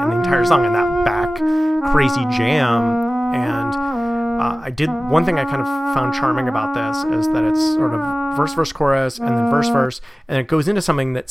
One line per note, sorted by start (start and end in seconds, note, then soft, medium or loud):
0.00 0.11 C#4 medium
0.10 1.38 F4 loud
1.39 1.79 D#4 medium
1.81 2.24 C#4 medium
2.23 2.66 B3 medium
2.67 3.11 A#3 medium
3.10 3.47 B3 medium
3.46 3.53 D#4 medium
3.51 3.97 C#4 medium
3.96 4.58 A#3 medium
4.87 4.95 B3 medium
4.93 5.03 A#3 soft
5.01 5.30 B3 medium
5.31 6.27 C#4 medium
6.25 6.36 D#4 medium
6.34 6.45 C#4 medium
6.44 6.53 B3 medium
6.52 6.61 C#4 medium
6.61 7.05 C#4 medium
7.04 7.92 D#4 medium
7.90 8.75 C#4 medium
9.18 9.86 A#3 medium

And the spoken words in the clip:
in the entire mm-hmm. song, and that back crazy jam and uh, I did one thing I kind of found charming about this is that it's sort of verse verse chorus and then verse verse and it goes into something that